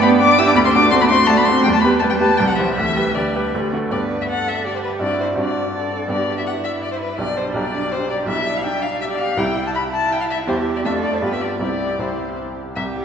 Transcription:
Already playing: G2 B3 D4 G4
0.02 B3 D4 G4 B5
0.20 B3 D4 G4 D6
0.38 B3 D4 E4 G4 E6
0.47 D4 D6
0.55 D2 B3 B5
0.65 C4 C6
0.73 A3 D4 F#4 D6
0.91 A3 C4 D4 F#4 C6
1.01 B3 B5
1.09 A3 C4 D4 F#4 C6
1.27 A3 D4 F#4 A5
1.37 B3 B5
1.45 A3 C4 D4 F#4 C6
1.63 E2 G3 G5
1.73 A3 A5
1.81 G3 B3 G4 B4 B5
1.99 G3 A3 G4 B4 A5
2.10 G3 G5
2.18 G3 A3 G4 B4 A5
2.37 C2 G3 G5
2.48 F#3 F#5
2.56 E3 G3 G4 C5 E5
2.75 D2 E3 E5
2.97 G3 G4 B4
3.14 D3 G3 G4 B4 D5
3.36 G3 G4 B4
3.55 D2
3.73 A3 F#4 A4
3.91 G2 B3 D4 G4 B4 D5
4.21 E5
4.29 A4 F#5
4.48 E5
4.66 G4 D5
4.76 C5
4.84 B4
4.99 G2 C4 D4 E4 F#4 D5
5.20 C5
5.36 G2 C4 D4 F#4 D5
5.74 A4
6.08 G2 B3 D4 G4 D5
6.38 E5
6.46 E4 F#5
6.64 E5
6.83 D5
6.92 C5
7.01 B4
7.18 B1 G3 D4 G4 D5
7.37 C5
7.54 B1 G3 D4 G4 D5
7.92 G4 C5
8.10 D5
8.26 B1 G3 D4 E4 G4 E5
8.57 F5
8.64 D4 G5
8.82 F5
9.01 G4 E5
9.10 D5
9.18 F5
9.37 C2 G3 E4 G4 G5
9.67 A5
9.74 E4 B5
9.94 A5
10.12 G5
10.21 F5
10.30 E5
10.47 E2 G3 E4 G4 C5
10.76 D5
10.84 F2 A3 D4 F4 A4 E5
11.04 D5
11.13 C5
11.21 G2 G3 B3 F4 G4 B4
11.33 E5
11.41 D5
11.59 C2 G3 C4 E4 G4 D5
11.99 C2 G3 C4 E4 C5
12.76 C2 G4 E5
12.96 G3

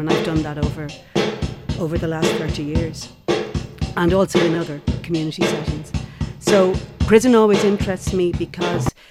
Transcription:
0.09 snare, closed hi-hat
0.36 kick, closed hi-hat
0.62 kick, closed hi-hat
0.89 closed hi-hat
1.15 snare, closed hi-hat
1.42 kick, closed hi-hat
1.69 kick, closed hi-hat
1.96 kick, closed hi-hat
2.22 snare, closed hi-hat
2.48 kick, closed hi-hat
2.75 kick, closed hi-hat
3.01 closed hi-hat
3.28 snare, closed hi-hat
3.54 kick, closed hi-hat
3.81 kick, closed hi-hat
4.08 kick, closed hi-hat
4.34 snare, closed hi-hat
4.61 closed hi-hat
4.87 kick, closed hi-hat
5.14 closed hi-hat
5.41 snare, closed hi-hat
5.67 kick, closed hi-hat
5.94 kick, closed hi-hat
6.20 kick, closed hi-hat
6.47 snare, closed hi-hat
6.74 kick, closed hi-hat
7.00 kick, closed hi-hat
7.27 closed hi-hat
7.53 snare, closed hi-hat
7.79 kick, closed hi-hat
8.07 kick, closed hi-hat
8.33 kick, closed hi-hat
8.60 snare
8.73 high tom

